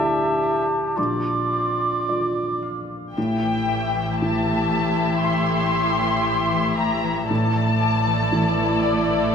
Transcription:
Already playing: D2 D3 F3 A3 E4 G4 D5 E5 A5
0.43 E4
0.96 A#1 A#2 F4 D5 D6
1.53 C4
2.07 F4 D5
2.62 F4
3.15 A1 A2 A3 E4 G4 E5 G5
3.43 E3
3.68 E5
3.95 E3
4.20 E3 G4 A5
4.47 E3
4.72 E5
4.97 E3
5.21 A2 C6
5.50 A3
5.75 E5
6.00 E3
6.27 G4
6.52 E3
6.77 E5 A#5
7.03 E3
7.29 A1 A2 A3 E4 A4 D5 A5
7.54 E3
7.79 D5
8.06 E3
8.32 E3 E4
8.58 E3
8.84 D5
9.09 E3

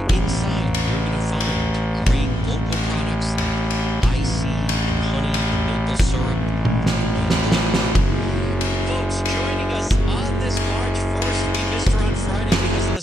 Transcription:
0.09 A1, kick, ride
0.74 ride
1.41 ride
2.06 A1, kick, ride
2.72 ride
3.38 ride
3.70 ride
4.03 A1, kick, ride
4.69 ride
5.34 ride
5.99 A1, kick, ride
6.65 high tom
6.86 snare
7.30 snare
7.52 snare
7.74 snare
7.95 F#1, kick, ride
8.61 ride
9.25 ride
9.90 F#1, kick, ride
10.57 ride
11.22 ride
11.54 ride
11.86 F#1, kick, ride
12.52 snare, ride

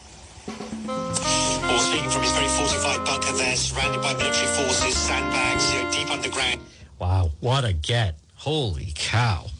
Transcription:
0.48 snare
0.60 snare
0.72 high tom
0.84 C4, high tom
0.97 mid tom
1.10 floor tom
1.21 F1 C4 D#4, open hi-hat
1.45 D#3 G#3 D4 F4
1.59 C4 F4, closed hi-hat
1.82 muted upright bass stroke, open hi-hat
1.95 C2 C4 D#4, open hi-hat
2.33 cross-stick, closed hi-hat
2.57 open hi-hat
2.70 F2 G#3 D4, open hi-hat
2.94 G#3 C4
3.07 closed hi-hat
3.31 G3 C4 F4 G#4, open hi-hat
3.44 C2, open hi-hat
3.82 C3 G#3 C4, cross-stick, closed hi-hat
4.06 open hi-hat
4.18 F2 A#3 D4, open hi-hat
4.56 closed hi-hat
4.79 C4 D#4, kick, open hi-hat
4.93 D2 D4 F4, open hi-hat
5.18 D3 G3 C4 F4
5.30 cross-stick, closed hi-hat
5.43 A#2
5.53 C3 D#3 G#3 D4 G4, open hi-hat
5.67 F2, open hi-hat
6.04 closed hi-hat
6.41 D2 C3 F3 A#3 D#4, open hi-hat
6.78 snare
6.91 snare
7.03 C3 F3 A#3 D#4, snare

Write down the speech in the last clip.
Or speaking from his very fortified bunker there, surrounded by military forces, sandbags, you know, deep underground. Wow, what a get. Holy cow.